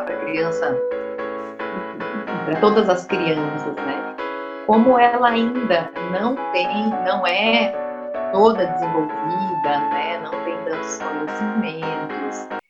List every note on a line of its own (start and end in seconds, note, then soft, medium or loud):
0.00 0.10 D5 medium
0.09 0.29 A2 medium
0.09 0.29 C#4 medium
0.09 0.29 E4 medium
0.09 0.29 G#4 medium
0.09 0.29 B4 medium
0.09 0.36 C#5 loud
0.36 0.75 A2 medium
0.36 0.76 C#4 medium
0.36 0.76 E4 medium
0.36 0.76 G#4 medium
0.36 1.96 B4 medium
0.36 0.76 B4 medium
0.91 1.11 A2 medium
0.91 1.11 C#4 medium
0.91 1.11 E4 medium
0.91 1.11 G#4 medium
0.91 1.11 C#5 medium
1.18 1.48 A2 medium
1.18 1.48 C#4 medium
1.18 1.48 E4 medium
1.18 1.48 G#4 medium
1.18 1.48 C#5 medium
1.59 1.89 A2 medium
1.59 1.89 C#4 medium
1.59 1.89 E4 medium
1.59 1.89 G#4 medium
1.59 1.89 B4 medium
2.00 2.20 A2 medium
2.00 2.20 C#4 medium
2.00 2.20 E4 medium
2.00 2.20 G#4 medium
2.00 2.20 B4 medium
2.27 2.47 G#2 medium
2.27 2.47 C4 medium
2.27 2.47 D#4 medium
2.27 2.47 F#4 medium
2.27 2.47 A#4 loud
2.55 2.94 G#2 medium
2.55 2.94 C4 medium
2.55 2.94 D#4 medium
2.55 2.94 F#4 medium
2.55 2.94 G#4 loud
3.09 3.29 G#2 medium
3.09 3.29 C4 medium
3.09 3.29 D#4 medium
3.09 3.29 F#4 medium
3.09 3.29 A#4 medium
3.36 3.66 G#2 medium
3.36 3.66 C4 medium
3.36 3.66 D#4 medium
3.36 3.66 F#4 medium
3.36 3.66 A#4 medium
3.77 4.07 G#2 medium
3.77 4.07 C4 medium
3.77 4.07 D#4 medium
3.77 4.07 F#4 medium
3.77 4.07 A#4 medium
4.18 4.62 C#4 medium
4.18 4.62 E4 medium
4.18 4.62 G#4 medium
4.18 4.63 B4 medium
4.73 5.12 C#4 medium
4.73 5.12 E4 medium
4.73 5.12 G#4 medium
4.73 5.12 B4 medium
5.27 5.47 C#4 medium
5.27 5.47 E4 medium
5.27 5.47 G#4 medium
5.27 5.47 B4 loud
5.55 5.84 C#4 medium
5.55 5.84 E4 medium
5.55 5.84 G#4 medium
5.55 5.84 B4 medium
5.96 6.25 C#4 medium
5.96 6.25 E4 medium
5.96 6.25 G#4 medium
5.96 6.25 B4 medium
6.36 6.56 C#4 medium
6.36 6.56 E4 medium
6.36 6.56 G#4 medium
6.36 6.56 B4 medium
6.36 6.94 G#5 medium
6.64 6.83 B2 medium
6.64 6.83 D4 medium
6.64 6.84 F#4 medium
6.64 6.84 A4 medium
6.64 6.84 C#5 medium
6.91 7.30 B2 medium
6.91 7.30 D4 medium
6.91 7.30 F#4 medium
6.91 7.30 A4 medium
6.91 7.30 C#5 medium
6.91 7.49 F#5 medium
7.45 7.65 B2 medium
7.45 7.65 D4 medium
7.45 7.65 F#4 medium
7.45 7.65 A4 medium
7.45 7.66 D5 medium
7.45 7.74 D5 medium
7.73 8.02 B2 medium
7.73 8.02 D4 medium
7.73 8.02 F#4 medium
7.73 8.02 A4 medium
7.73 8.03 C#5 medium
7.73 8.16 D5 medium
8.14 8.43 B2 medium
8.14 8.43 D4 medium
8.14 8.43 F#4 medium
8.14 8.43 A4 medium
8.14 8.44 C#5 medium
8.14 8.57 E5 loud
8.55 8.74 B2 medium
8.55 8.74 D4 medium
8.55 8.74 F#4 medium
8.55 8.75 A4 medium
8.55 8.75 C#5 medium
8.55 8.85 F#5 loud
8.82 9.02 A2 medium
8.82 9.02 C#4 medium
8.82 9.02 E4 medium
8.82 9.02 G#4 medium
8.82 9.02 B4 medium
8.82 10.74 A5 loud
9.09 9.48 A2 medium
9.09 9.48 G#3 medium
9.09 9.48 C#4 medium
9.09 9.48 E4 medium
9.09 9.49 C#5 medium
9.64 9.83 A2 medium
9.64 9.83 C#4 medium
9.64 9.84 E4 medium
9.64 9.84 G#4 medium
9.64 9.84 C#5 medium
9.91 10.20 A2 medium
9.91 10.21 C#4 medium
9.91 10.21 E4 medium
9.91 10.21 G#4 medium
9.91 10.21 B4 medium
10.32 10.61 A2 medium
10.32 10.61 C#4 medium
10.32 10.61 E4 medium
10.32 10.62 G#4 medium
10.32 10.62 C#5 medium
10.73 10.92 A2 medium
10.73 10.92 C#4 medium
10.73 10.93 E4 medium
10.73 10.93 G#4 medium
10.73 10.93 B4 medium
11.00 11.20 G#2 medium
11.00 11.20 C4 medium
11.00 11.20 D#4 medium
11.00 11.20 F#4 medium
11.00 11.20 A#4 medium
11.27 11.66 G#2 medium
11.27 11.67 C4 medium
11.27 11.67 D#4 medium
11.27 11.67 F#4 medium
11.27 11.67 A#4 medium
11.82 12.02 G#2 medium
11.82 12.02 C4 medium
11.82 12.02 D#4 medium
11.82 12.02 F#4 medium
11.82 12.02 A#4 loud
12.09 12.39 G#2 medium
12.09 12.39 C4 medium
12.09 12.39 D#4 medium
12.09 12.39 F#4 medium
12.09 12.39 G#4 medium
12.50 12.59 G#2 medium
12.50 12.59 C4 medium
12.50 12.59 D#4 medium
12.50 12.59 F#4 medium
12.50 12.59 A#4 medium